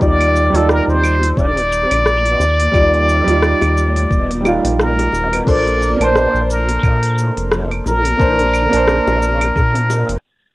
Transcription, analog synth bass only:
0.01 0.49 D#2 loud
0.53 0.81 D#2 medium
0.88 1.33 D#2 medium
1.37 1.85 D#1 medium
1.91 2.35 A#1 medium
2.39 2.68 D#2 medium
2.74 3.22 D#2 loud
3.27 3.54 D#2 medium
3.62 4.06 D#2 medium
4.11 4.58 D#1 medium
4.64 5.08 A#1 loud
5.12 5.41 D#1 medium
5.47 5.95 A#1 loud
6.00 6.27 A#1 medium
6.34 6.78 A#1 medium
6.83 7.31 A#2 medium
7.37 7.81 F1 loud
7.85 8.14 A#1 medium
8.19 8.67 A#1 loud
8.73 9.00 A#1 loud
9.07 9.51 A#1 medium
9.56 10.04 A#2 medium
10.08 10.19 F1 loud

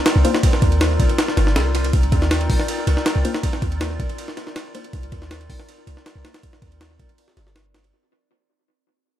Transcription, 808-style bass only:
0.16 0.24 C2 medium
0.62 0.98 D#2 medium
1.00 1.08 A#1 loud
1.37 1.57 G1 medium
1.56 1.92 C2 medium
1.93 2.10 C2 loud
2.12 2.48 D#2 medium
2.50 2.58 A#1 loud
2.87 2.96 C2 medium
3.16 3.24 C2 medium
3.62 3.98 D#2 medium
4.00 4.08 A#1 loud
4.93 5.10 C2 loud
5.12 5.48 D#2 medium
5.50 5.58 A#1 loud
5.87 5.96 C2 medium
6.15 6.24 C2 medium
6.62 6.98 D#2 medium
7.00 7.08 A#1 loud
7.37 7.92 G1 medium

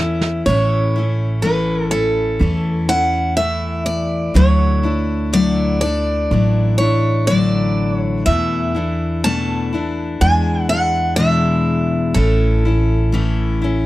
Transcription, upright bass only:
0.00 0.42 E2 loud
0.46 2.37 A1 medium
2.41 4.32 E2 medium
4.35 6.27 D2 medium
6.31 8.22 A1 medium
8.27 10.17 E2 medium
10.21 12.12 E2 medium
12.15 13.86 A1 medium

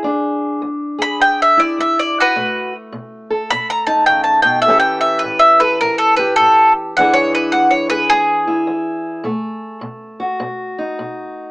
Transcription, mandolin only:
0.00 0.61 G#4 loud
1.02 1.20 B5 loud
1.22 1.40 G5 loud
1.42 1.60 E5 medium
1.60 1.78 D5 medium
1.80 1.98 E5 medium
1.99 2.17 D5 medium
2.20 2.72 F#4 medium
2.20 2.75 B4 medium
3.50 3.69 B5 loud
3.70 3.86 A#5 medium
3.87 4.06 A5 medium
4.06 4.23 G5 medium
4.24 4.42 A5 medium
4.42 4.61 G5 medium
4.62 4.79 E5 medium
4.80 5.00 G5 medium
5.01 5.21 E5 medium
5.19 5.40 B4 medium
5.39 5.60 E5 medium
5.60 5.80 B4 medium
5.81 5.98 A#4 medium
5.98 6.16 A4 medium
6.17 6.36 B4 medium
6.36 6.72 A4 loud
6.97 7.15 F#5 loud
7.13 7.33 C#5 medium
7.35 7.53 B4 medium
7.52 7.71 F#5 medium
7.71 7.89 C#5 medium
7.90 8.09 B4 loud
8.10 9.79 G#4 loud

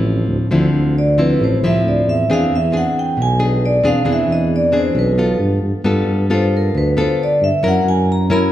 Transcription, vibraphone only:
0.98 1.18 D5 medium
1.20 1.40 B4 medium
1.44 1.63 C5 medium
1.66 1.85 E5 medium
1.88 2.08 D5 medium
2.09 2.29 E5 medium
2.33 2.52 F5 medium
2.55 2.74 E5 medium
2.77 2.96 F#5 medium
2.99 3.19 G5 medium
3.22 3.41 G#5 loud
3.43 3.63 B4 medium
3.66 3.85 D5 medium
3.87 4.07 F5 medium
4.12 4.31 E5 medium
4.32 4.52 D#5 medium
4.56 4.75 D5 medium
4.77 4.97 C5 medium
4.99 5.38 B4 medium
6.34 6.53 C5 medium
6.57 6.75 A#4 medium
6.78 6.97 B4 medium
7.00 7.19 C5 medium
7.23 7.42 D5 medium
7.44 7.64 E5 medium
7.68 7.87 F#5 medium
7.88 8.08 G#5 medium
8.12 8.31 A#5 medium
8.33 8.51 B5 loud

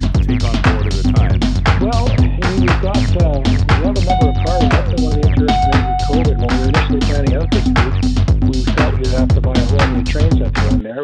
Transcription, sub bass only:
0.00 0.10 F#1 medium
0.40 0.61 F#1 medium
0.91 1.12 F#1 loud
1.42 1.53 F#1 loud
1.56 1.75 F#1 medium
1.93 2.13 F#1 medium
2.43 2.64 E1 medium
2.94 3.15 F#1 medium
3.45 3.56 F#1 loud
3.59 3.79 F#1 medium
3.96 4.17 F#1 medium
4.47 4.68 F#1 medium
4.98 5.18 F#1 medium
5.48 5.60 F#1 loud
5.62 5.82 F#1 medium
5.99 6.20 F#1 medium
6.50 6.71 F#1 medium
7.01 7.22 F#1 medium
7.52 7.63 F#1 loud
7.66 7.86 F#1 medium
8.03 8.23 F#1 medium
8.54 8.74 F#1 medium
9.04 9.25 F#1 medium
9.55 9.66 F#1 loud
9.69 9.89 F#1 medium
10.06 10.27 F#1 medium
10.57 10.78 F#1 medium

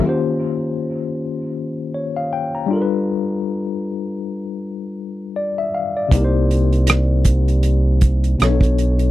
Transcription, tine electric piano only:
0.00 2.64 D#3 medium
0.00 2.65 A#3 medium
0.00 2.66 C#4 medium
0.05 2.66 F4 medium
0.05 2.67 G4 medium
0.05 1.55 C5 medium
1.94 2.15 C#5 medium
2.17 2.31 F5 medium
2.33 2.53 G5 medium
2.55 2.90 A#5 soft
2.66 5.68 G3 medium
2.66 5.69 D4 medium
2.71 5.70 F4 medium
2.71 5.71 A4 medium
2.75 2.80 A#4 medium
2.82 5.76 B4 medium
5.36 5.57 D5 medium
5.58 5.73 E5 medium
5.75 5.95 F5 medium
5.97 6.32 D5 medium
6.08 8.34 C3 medium
6.08 8.35 A#3 medium
6.13 8.36 D#4 medium
6.13 8.37 G4 medium
6.18 6.22 A#4 medium
6.24 8.42 C5 medium
8.38 9.11 B2 medium
8.38 9.11 B3 medium
8.38 8.48 C#4 soft
8.38 9.11 A4 medium
8.43 9.11 C#5 medium
8.47 9.11 D4 medium

